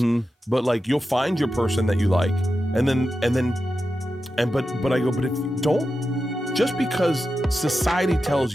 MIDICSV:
0, 0, Header, 1, 4, 480
1, 0, Start_track
1, 0, Key_signature, 3, "minor"
1, 0, Tempo, 447761
1, 301, Time_signature, 4, 2, 24, 8
1, 9099, End_track
2, 0, Start_track
2, 0, Title_t, "Synth texture"
2, 0, Program_c, 0, 99
2, 303, Note_on_c, 0, 78, 71
2, 306, Note_on_c, 0, 66, 70
2, 9099, Note_off_c, 0, 66, 0
2, 9099, Note_off_c, 0, 78, 0
2, 9099, End_track
3, 0, Start_track
3, 0, Title_t, "Ambient pad"
3, 0, Program_c, 1, 92
3, 303, Note_on_c, 1, 57, 75
3, 303, Note_on_c, 1, 64, 74
3, 303, Note_on_c, 1, 68, 91
3, 306, Note_on_c, 1, 42, 79
3, 306, Note_on_c, 1, 54, 70
3, 2203, Note_off_c, 1, 64, 0
3, 2220, Note_on_c, 1, 66, 70
3, 4104, Note_off_c, 1, 57, 0
3, 4104, Note_off_c, 1, 68, 0
3, 4105, Note_off_c, 1, 42, 0
3, 4121, Note_off_c, 1, 66, 0
3, 4135, Note_on_c, 1, 47, 84
3, 4135, Note_on_c, 1, 62, 77
3, 4135, Note_on_c, 1, 69, 90
3, 4137, Note_on_c, 1, 61, 74
3, 6039, Note_off_c, 1, 69, 0
3, 6059, Note_on_c, 1, 68, 90
3, 7940, Note_off_c, 1, 47, 0
3, 7940, Note_off_c, 1, 62, 0
3, 7941, Note_off_c, 1, 61, 0
3, 7973, Note_on_c, 1, 57, 78
3, 7973, Note_on_c, 1, 64, 71
3, 7975, Note_on_c, 1, 42, 82
3, 9099, Note_off_c, 1, 42, 0
3, 9099, Note_off_c, 1, 54, 0
3, 9099, Note_off_c, 1, 57, 0
3, 9099, Note_off_c, 1, 64, 0
3, 9099, Note_off_c, 1, 68, 0
3, 9099, End_track
4, 0, Start_track
4, 0, Title_t, "Drums"
4, 456, Note_on_c, 9, 82, 44
4, 563, Note_off_c, 9, 82, 0
4, 698, Note_on_c, 9, 82, 51
4, 805, Note_off_c, 9, 82, 0
4, 1177, Note_on_c, 9, 82, 50
4, 1284, Note_off_c, 9, 82, 0
4, 1657, Note_on_c, 9, 82, 55
4, 1764, Note_off_c, 9, 82, 0
4, 1895, Note_on_c, 9, 82, 37
4, 2002, Note_off_c, 9, 82, 0
4, 2137, Note_on_c, 9, 82, 50
4, 2244, Note_off_c, 9, 82, 0
4, 2376, Note_on_c, 9, 82, 43
4, 2484, Note_off_c, 9, 82, 0
4, 2615, Note_on_c, 9, 82, 51
4, 2722, Note_off_c, 9, 82, 0
4, 3096, Note_on_c, 9, 82, 50
4, 3204, Note_off_c, 9, 82, 0
4, 3337, Note_on_c, 9, 82, 30
4, 3444, Note_off_c, 9, 82, 0
4, 3575, Note_on_c, 9, 82, 54
4, 3682, Note_off_c, 9, 82, 0
4, 3814, Note_on_c, 9, 82, 41
4, 3922, Note_off_c, 9, 82, 0
4, 4057, Note_on_c, 9, 82, 51
4, 4164, Note_off_c, 9, 82, 0
4, 4295, Note_on_c, 9, 82, 43
4, 4402, Note_off_c, 9, 82, 0
4, 4536, Note_on_c, 9, 82, 52
4, 4643, Note_off_c, 9, 82, 0
4, 5018, Note_on_c, 9, 82, 52
4, 5125, Note_off_c, 9, 82, 0
4, 5497, Note_on_c, 9, 82, 53
4, 5604, Note_off_c, 9, 82, 0
4, 5737, Note_on_c, 9, 82, 38
4, 5844, Note_off_c, 9, 82, 0
4, 5977, Note_on_c, 9, 82, 50
4, 6084, Note_off_c, 9, 82, 0
4, 6217, Note_on_c, 9, 82, 42
4, 6324, Note_off_c, 9, 82, 0
4, 6455, Note_on_c, 9, 82, 51
4, 6562, Note_off_c, 9, 82, 0
4, 6933, Note_on_c, 9, 82, 47
4, 7041, Note_off_c, 9, 82, 0
4, 7176, Note_on_c, 9, 82, 26
4, 7283, Note_off_c, 9, 82, 0
4, 7416, Note_on_c, 9, 82, 52
4, 7523, Note_off_c, 9, 82, 0
4, 7656, Note_on_c, 9, 82, 37
4, 7764, Note_off_c, 9, 82, 0
4, 7898, Note_on_c, 9, 82, 48
4, 7977, Note_on_c, 9, 36, 105
4, 8005, Note_off_c, 9, 82, 0
4, 8084, Note_off_c, 9, 36, 0
4, 8136, Note_on_c, 9, 82, 40
4, 8222, Note_on_c, 9, 77, 47
4, 8243, Note_off_c, 9, 82, 0
4, 8329, Note_off_c, 9, 77, 0
4, 8373, Note_on_c, 9, 36, 55
4, 8378, Note_on_c, 9, 82, 48
4, 8459, Note_on_c, 9, 39, 97
4, 8480, Note_off_c, 9, 36, 0
4, 8485, Note_off_c, 9, 82, 0
4, 8566, Note_off_c, 9, 39, 0
4, 8697, Note_on_c, 9, 36, 95
4, 8804, Note_off_c, 9, 36, 0
4, 8857, Note_on_c, 9, 77, 58
4, 8857, Note_on_c, 9, 82, 50
4, 8965, Note_off_c, 9, 77, 0
4, 8965, Note_off_c, 9, 82, 0
4, 9099, End_track
0, 0, End_of_file